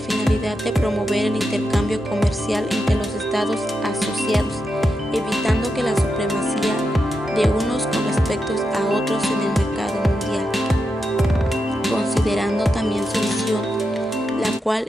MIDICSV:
0, 0, Header, 1, 4, 480
1, 0, Start_track
1, 0, Tempo, 652174
1, 1276, Time_signature, 4, 2, 24, 8
1, 10745, End_track
2, 0, Start_track
2, 0, Title_t, "Vibraphone"
2, 0, Program_c, 0, 11
2, 77, Note_on_c, 0, 60, 102
2, 147, Note_off_c, 0, 60, 0
2, 197, Note_on_c, 0, 69, 78
2, 239, Note_off_c, 0, 69, 0
2, 437, Note_on_c, 0, 67, 103
2, 479, Note_off_c, 0, 67, 0
2, 557, Note_on_c, 0, 74, 101
2, 627, Note_off_c, 0, 74, 0
2, 677, Note_on_c, 0, 67, 74
2, 719, Note_off_c, 0, 67, 0
2, 797, Note_on_c, 0, 60, 100
2, 867, Note_off_c, 0, 60, 0
2, 916, Note_on_c, 0, 62, 75
2, 1021, Note_off_c, 0, 62, 0
2, 1036, Note_on_c, 0, 60, 101
2, 1106, Note_off_c, 0, 60, 0
2, 1276, Note_on_c, 0, 62, 87
2, 1381, Note_off_c, 0, 62, 0
2, 1516, Note_on_c, 0, 74, 99
2, 1586, Note_off_c, 0, 74, 0
2, 1756, Note_on_c, 0, 62, 81
2, 1826, Note_off_c, 0, 62, 0
2, 1997, Note_on_c, 0, 60, 100
2, 2067, Note_off_c, 0, 60, 0
2, 2116, Note_on_c, 0, 69, 76
2, 2158, Note_off_c, 0, 69, 0
2, 2356, Note_on_c, 0, 67, 105
2, 2398, Note_off_c, 0, 67, 0
2, 2476, Note_on_c, 0, 62, 100
2, 2546, Note_off_c, 0, 62, 0
2, 2596, Note_on_c, 0, 74, 101
2, 2666, Note_off_c, 0, 74, 0
2, 2717, Note_on_c, 0, 62, 82
2, 2759, Note_off_c, 0, 62, 0
2, 2957, Note_on_c, 0, 62, 75
2, 3062, Note_off_c, 0, 62, 0
2, 3077, Note_on_c, 0, 60, 104
2, 3147, Note_off_c, 0, 60, 0
2, 3197, Note_on_c, 0, 62, 83
2, 3301, Note_off_c, 0, 62, 0
2, 3437, Note_on_c, 0, 74, 100
2, 3507, Note_off_c, 0, 74, 0
2, 3676, Note_on_c, 0, 62, 84
2, 3746, Note_off_c, 0, 62, 0
2, 3916, Note_on_c, 0, 60, 102
2, 3986, Note_off_c, 0, 60, 0
2, 4035, Note_on_c, 0, 69, 77
2, 4078, Note_off_c, 0, 69, 0
2, 4276, Note_on_c, 0, 67, 104
2, 4318, Note_off_c, 0, 67, 0
2, 4396, Note_on_c, 0, 74, 98
2, 4466, Note_off_c, 0, 74, 0
2, 4515, Note_on_c, 0, 67, 75
2, 4558, Note_off_c, 0, 67, 0
2, 4636, Note_on_c, 0, 60, 98
2, 4706, Note_off_c, 0, 60, 0
2, 4757, Note_on_c, 0, 62, 73
2, 4862, Note_off_c, 0, 62, 0
2, 4877, Note_on_c, 0, 60, 100
2, 4947, Note_off_c, 0, 60, 0
2, 5116, Note_on_c, 0, 62, 84
2, 5221, Note_off_c, 0, 62, 0
2, 5356, Note_on_c, 0, 74, 100
2, 5426, Note_off_c, 0, 74, 0
2, 5596, Note_on_c, 0, 62, 85
2, 5666, Note_off_c, 0, 62, 0
2, 5836, Note_on_c, 0, 60, 103
2, 5906, Note_off_c, 0, 60, 0
2, 5957, Note_on_c, 0, 69, 80
2, 5999, Note_off_c, 0, 69, 0
2, 6196, Note_on_c, 0, 67, 104
2, 6238, Note_off_c, 0, 67, 0
2, 6317, Note_on_c, 0, 74, 98
2, 6386, Note_off_c, 0, 74, 0
2, 6436, Note_on_c, 0, 67, 75
2, 6478, Note_off_c, 0, 67, 0
2, 6556, Note_on_c, 0, 60, 100
2, 6626, Note_off_c, 0, 60, 0
2, 6676, Note_on_c, 0, 62, 74
2, 6781, Note_off_c, 0, 62, 0
2, 6796, Note_on_c, 0, 60, 101
2, 6866, Note_off_c, 0, 60, 0
2, 7036, Note_on_c, 0, 62, 82
2, 7141, Note_off_c, 0, 62, 0
2, 7276, Note_on_c, 0, 74, 101
2, 7346, Note_off_c, 0, 74, 0
2, 7516, Note_on_c, 0, 62, 84
2, 7586, Note_off_c, 0, 62, 0
2, 7756, Note_on_c, 0, 60, 100
2, 7826, Note_off_c, 0, 60, 0
2, 7877, Note_on_c, 0, 69, 80
2, 7919, Note_off_c, 0, 69, 0
2, 8116, Note_on_c, 0, 67, 109
2, 8158, Note_off_c, 0, 67, 0
2, 8236, Note_on_c, 0, 74, 99
2, 8306, Note_off_c, 0, 74, 0
2, 8356, Note_on_c, 0, 67, 76
2, 8398, Note_off_c, 0, 67, 0
2, 8476, Note_on_c, 0, 60, 99
2, 8546, Note_off_c, 0, 60, 0
2, 8597, Note_on_c, 0, 62, 73
2, 8702, Note_off_c, 0, 62, 0
2, 8715, Note_on_c, 0, 60, 105
2, 8786, Note_off_c, 0, 60, 0
2, 8956, Note_on_c, 0, 62, 83
2, 9061, Note_off_c, 0, 62, 0
2, 9196, Note_on_c, 0, 74, 98
2, 9266, Note_off_c, 0, 74, 0
2, 9436, Note_on_c, 0, 62, 84
2, 9506, Note_off_c, 0, 62, 0
2, 9676, Note_on_c, 0, 60, 105
2, 9746, Note_off_c, 0, 60, 0
2, 9795, Note_on_c, 0, 69, 79
2, 9838, Note_off_c, 0, 69, 0
2, 10035, Note_on_c, 0, 67, 107
2, 10078, Note_off_c, 0, 67, 0
2, 10155, Note_on_c, 0, 74, 102
2, 10226, Note_off_c, 0, 74, 0
2, 10275, Note_on_c, 0, 67, 74
2, 10318, Note_off_c, 0, 67, 0
2, 10395, Note_on_c, 0, 60, 98
2, 10466, Note_off_c, 0, 60, 0
2, 10516, Note_on_c, 0, 62, 75
2, 10621, Note_off_c, 0, 62, 0
2, 10636, Note_on_c, 0, 60, 100
2, 10706, Note_off_c, 0, 60, 0
2, 10745, End_track
3, 0, Start_track
3, 0, Title_t, "Analog synth pad"
3, 0, Program_c, 1, 89
3, 0, Note_on_c, 1, 45, 93
3, 0, Note_on_c, 1, 57, 90
3, 0, Note_on_c, 1, 64, 83
3, 0, Note_on_c, 1, 67, 92
3, 0, Note_on_c, 1, 72, 80
3, 3196, Note_on_c, 1, 50, 94
3, 3197, Note_off_c, 1, 45, 0
3, 3960, Note_on_c, 1, 65, 73
3, 7036, Note_off_c, 1, 50, 0
3, 7036, Note_on_c, 1, 45, 86
3, 7037, Note_off_c, 1, 65, 0
3, 10745, Note_off_c, 1, 45, 0
3, 10745, Note_off_c, 1, 57, 0
3, 10745, Note_off_c, 1, 64, 0
3, 10745, Note_off_c, 1, 67, 0
3, 10745, Note_off_c, 1, 72, 0
3, 10745, End_track
4, 0, Start_track
4, 0, Title_t, "Drums"
4, 75, Note_on_c, 9, 26, 79
4, 75, Note_on_c, 9, 38, 127
4, 149, Note_off_c, 9, 26, 0
4, 149, Note_off_c, 9, 38, 0
4, 196, Note_on_c, 9, 26, 58
4, 196, Note_on_c, 9, 42, 53
4, 197, Note_on_c, 9, 36, 127
4, 269, Note_off_c, 9, 26, 0
4, 269, Note_off_c, 9, 42, 0
4, 270, Note_off_c, 9, 36, 0
4, 436, Note_on_c, 9, 42, 79
4, 509, Note_off_c, 9, 42, 0
4, 556, Note_on_c, 9, 26, 53
4, 556, Note_on_c, 9, 69, 78
4, 557, Note_on_c, 9, 36, 115
4, 630, Note_off_c, 9, 26, 0
4, 630, Note_off_c, 9, 36, 0
4, 630, Note_off_c, 9, 69, 0
4, 795, Note_on_c, 9, 26, 60
4, 795, Note_on_c, 9, 42, 95
4, 869, Note_off_c, 9, 26, 0
4, 869, Note_off_c, 9, 42, 0
4, 1036, Note_on_c, 9, 26, 35
4, 1036, Note_on_c, 9, 38, 126
4, 1036, Note_on_c, 9, 42, 54
4, 1109, Note_off_c, 9, 26, 0
4, 1109, Note_off_c, 9, 38, 0
4, 1109, Note_off_c, 9, 42, 0
4, 1276, Note_on_c, 9, 42, 93
4, 1277, Note_on_c, 9, 36, 109
4, 1349, Note_off_c, 9, 42, 0
4, 1350, Note_off_c, 9, 36, 0
4, 1516, Note_on_c, 9, 26, 35
4, 1590, Note_off_c, 9, 26, 0
4, 1636, Note_on_c, 9, 42, 51
4, 1637, Note_on_c, 9, 36, 125
4, 1710, Note_off_c, 9, 36, 0
4, 1710, Note_off_c, 9, 42, 0
4, 1876, Note_on_c, 9, 42, 77
4, 1950, Note_off_c, 9, 42, 0
4, 1996, Note_on_c, 9, 26, 73
4, 1996, Note_on_c, 9, 38, 120
4, 2069, Note_off_c, 9, 26, 0
4, 2069, Note_off_c, 9, 38, 0
4, 2116, Note_on_c, 9, 26, 58
4, 2117, Note_on_c, 9, 36, 125
4, 2189, Note_off_c, 9, 26, 0
4, 2190, Note_off_c, 9, 36, 0
4, 2236, Note_on_c, 9, 42, 94
4, 2310, Note_off_c, 9, 42, 0
4, 2356, Note_on_c, 9, 26, 35
4, 2430, Note_off_c, 9, 26, 0
4, 2596, Note_on_c, 9, 26, 58
4, 2669, Note_off_c, 9, 26, 0
4, 2716, Note_on_c, 9, 42, 95
4, 2790, Note_off_c, 9, 42, 0
4, 2836, Note_on_c, 9, 26, 75
4, 2910, Note_off_c, 9, 26, 0
4, 2956, Note_on_c, 9, 38, 124
4, 3030, Note_off_c, 9, 38, 0
4, 3077, Note_on_c, 9, 42, 49
4, 3150, Note_off_c, 9, 42, 0
4, 3157, Note_on_c, 9, 42, 41
4, 3196, Note_off_c, 9, 42, 0
4, 3196, Note_on_c, 9, 42, 91
4, 3197, Note_on_c, 9, 36, 104
4, 3237, Note_off_c, 9, 42, 0
4, 3237, Note_on_c, 9, 42, 34
4, 3270, Note_off_c, 9, 36, 0
4, 3310, Note_off_c, 9, 42, 0
4, 3556, Note_on_c, 9, 42, 51
4, 3557, Note_on_c, 9, 36, 118
4, 3630, Note_off_c, 9, 36, 0
4, 3630, Note_off_c, 9, 42, 0
4, 3796, Note_on_c, 9, 42, 76
4, 3870, Note_off_c, 9, 42, 0
4, 3916, Note_on_c, 9, 26, 77
4, 3916, Note_on_c, 9, 38, 122
4, 3990, Note_off_c, 9, 26, 0
4, 3990, Note_off_c, 9, 38, 0
4, 4036, Note_on_c, 9, 26, 59
4, 4037, Note_on_c, 9, 36, 122
4, 4110, Note_off_c, 9, 26, 0
4, 4110, Note_off_c, 9, 36, 0
4, 4156, Note_on_c, 9, 42, 89
4, 4230, Note_off_c, 9, 42, 0
4, 4396, Note_on_c, 9, 26, 50
4, 4396, Note_on_c, 9, 42, 51
4, 4396, Note_on_c, 9, 69, 83
4, 4397, Note_on_c, 9, 36, 107
4, 4469, Note_off_c, 9, 26, 0
4, 4469, Note_off_c, 9, 42, 0
4, 4469, Note_off_c, 9, 69, 0
4, 4470, Note_off_c, 9, 36, 0
4, 4636, Note_on_c, 9, 26, 59
4, 4636, Note_on_c, 9, 42, 90
4, 4710, Note_off_c, 9, 26, 0
4, 4710, Note_off_c, 9, 42, 0
4, 4877, Note_on_c, 9, 26, 35
4, 4877, Note_on_c, 9, 38, 120
4, 4950, Note_off_c, 9, 26, 0
4, 4950, Note_off_c, 9, 38, 0
4, 4996, Note_on_c, 9, 42, 50
4, 5069, Note_off_c, 9, 42, 0
4, 5117, Note_on_c, 9, 36, 102
4, 5190, Note_off_c, 9, 36, 0
4, 5236, Note_on_c, 9, 42, 75
4, 5310, Note_off_c, 9, 42, 0
4, 5356, Note_on_c, 9, 26, 37
4, 5429, Note_off_c, 9, 26, 0
4, 5477, Note_on_c, 9, 36, 113
4, 5550, Note_off_c, 9, 36, 0
4, 5596, Note_on_c, 9, 42, 88
4, 5669, Note_off_c, 9, 42, 0
4, 5836, Note_on_c, 9, 26, 77
4, 5836, Note_on_c, 9, 38, 115
4, 5836, Note_on_c, 9, 42, 52
4, 5910, Note_off_c, 9, 26, 0
4, 5910, Note_off_c, 9, 38, 0
4, 5910, Note_off_c, 9, 42, 0
4, 5956, Note_on_c, 9, 26, 59
4, 6017, Note_on_c, 9, 36, 117
4, 6030, Note_off_c, 9, 26, 0
4, 6076, Note_on_c, 9, 42, 88
4, 6090, Note_off_c, 9, 36, 0
4, 6150, Note_off_c, 9, 42, 0
4, 6196, Note_on_c, 9, 26, 36
4, 6270, Note_off_c, 9, 26, 0
4, 6437, Note_on_c, 9, 42, 51
4, 6510, Note_off_c, 9, 42, 0
4, 6677, Note_on_c, 9, 26, 79
4, 6677, Note_on_c, 9, 42, 73
4, 6750, Note_off_c, 9, 26, 0
4, 6750, Note_off_c, 9, 42, 0
4, 6796, Note_on_c, 9, 38, 116
4, 6870, Note_off_c, 9, 38, 0
4, 7036, Note_on_c, 9, 42, 92
4, 7037, Note_on_c, 9, 36, 97
4, 7110, Note_off_c, 9, 36, 0
4, 7110, Note_off_c, 9, 42, 0
4, 7276, Note_on_c, 9, 42, 51
4, 7350, Note_off_c, 9, 42, 0
4, 7396, Note_on_c, 9, 36, 110
4, 7470, Note_off_c, 9, 36, 0
4, 7515, Note_on_c, 9, 42, 91
4, 7589, Note_off_c, 9, 42, 0
4, 7756, Note_on_c, 9, 26, 84
4, 7756, Note_on_c, 9, 38, 117
4, 7829, Note_off_c, 9, 26, 0
4, 7829, Note_off_c, 9, 38, 0
4, 7876, Note_on_c, 9, 26, 64
4, 7876, Note_on_c, 9, 36, 115
4, 7876, Note_on_c, 9, 42, 50
4, 7950, Note_off_c, 9, 26, 0
4, 7950, Note_off_c, 9, 36, 0
4, 7950, Note_off_c, 9, 42, 0
4, 8116, Note_on_c, 9, 42, 77
4, 8189, Note_off_c, 9, 42, 0
4, 8236, Note_on_c, 9, 26, 54
4, 8236, Note_on_c, 9, 36, 97
4, 8236, Note_on_c, 9, 69, 83
4, 8276, Note_off_c, 9, 36, 0
4, 8276, Note_on_c, 9, 36, 78
4, 8309, Note_off_c, 9, 26, 0
4, 8309, Note_off_c, 9, 69, 0
4, 8316, Note_off_c, 9, 36, 0
4, 8316, Note_on_c, 9, 36, 63
4, 8356, Note_off_c, 9, 36, 0
4, 8356, Note_on_c, 9, 36, 55
4, 8397, Note_off_c, 9, 36, 0
4, 8397, Note_on_c, 9, 36, 46
4, 8436, Note_off_c, 9, 36, 0
4, 8436, Note_on_c, 9, 36, 36
4, 8476, Note_on_c, 9, 26, 65
4, 8476, Note_on_c, 9, 42, 92
4, 8510, Note_off_c, 9, 36, 0
4, 8549, Note_off_c, 9, 26, 0
4, 8549, Note_off_c, 9, 42, 0
4, 8716, Note_on_c, 9, 26, 39
4, 8716, Note_on_c, 9, 38, 117
4, 8716, Note_on_c, 9, 42, 54
4, 8789, Note_off_c, 9, 26, 0
4, 8789, Note_off_c, 9, 38, 0
4, 8789, Note_off_c, 9, 42, 0
4, 8955, Note_on_c, 9, 42, 96
4, 8956, Note_on_c, 9, 36, 102
4, 9029, Note_off_c, 9, 42, 0
4, 9030, Note_off_c, 9, 36, 0
4, 9195, Note_on_c, 9, 26, 38
4, 9269, Note_off_c, 9, 26, 0
4, 9315, Note_on_c, 9, 42, 52
4, 9316, Note_on_c, 9, 36, 116
4, 9389, Note_off_c, 9, 42, 0
4, 9390, Note_off_c, 9, 36, 0
4, 9555, Note_on_c, 9, 42, 37
4, 9585, Note_off_c, 9, 42, 0
4, 9585, Note_on_c, 9, 42, 42
4, 9615, Note_off_c, 9, 42, 0
4, 9615, Note_on_c, 9, 42, 47
4, 9645, Note_off_c, 9, 42, 0
4, 9645, Note_on_c, 9, 42, 53
4, 9675, Note_off_c, 9, 42, 0
4, 9675, Note_on_c, 9, 26, 84
4, 9675, Note_on_c, 9, 38, 112
4, 9675, Note_on_c, 9, 42, 57
4, 9705, Note_off_c, 9, 42, 0
4, 9705, Note_on_c, 9, 42, 62
4, 9734, Note_off_c, 9, 38, 0
4, 9734, Note_off_c, 9, 42, 0
4, 9734, Note_on_c, 9, 38, 90
4, 9734, Note_on_c, 9, 42, 66
4, 9748, Note_off_c, 9, 26, 0
4, 9765, Note_off_c, 9, 42, 0
4, 9765, Note_on_c, 9, 42, 71
4, 9795, Note_off_c, 9, 38, 0
4, 9795, Note_on_c, 9, 26, 65
4, 9795, Note_on_c, 9, 38, 75
4, 9838, Note_off_c, 9, 42, 0
4, 9855, Note_off_c, 9, 38, 0
4, 9855, Note_on_c, 9, 38, 58
4, 9869, Note_off_c, 9, 26, 0
4, 9914, Note_on_c, 9, 42, 97
4, 9929, Note_off_c, 9, 38, 0
4, 9988, Note_off_c, 9, 42, 0
4, 10035, Note_on_c, 9, 26, 38
4, 10108, Note_off_c, 9, 26, 0
4, 10155, Note_on_c, 9, 42, 54
4, 10228, Note_off_c, 9, 42, 0
4, 10274, Note_on_c, 9, 26, 64
4, 10348, Note_off_c, 9, 26, 0
4, 10395, Note_on_c, 9, 42, 93
4, 10468, Note_off_c, 9, 42, 0
4, 10515, Note_on_c, 9, 26, 82
4, 10588, Note_off_c, 9, 26, 0
4, 10634, Note_on_c, 9, 38, 114
4, 10634, Note_on_c, 9, 42, 55
4, 10694, Note_off_c, 9, 42, 0
4, 10694, Note_on_c, 9, 42, 63
4, 10708, Note_off_c, 9, 38, 0
4, 10745, Note_off_c, 9, 42, 0
4, 10745, End_track
0, 0, End_of_file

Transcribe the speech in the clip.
finalidad de promover el intercambio comercial entre los estados asociados evitando que la supremacía de unos con respecto a otros en el mercado mundial, considerando también su visión, la cual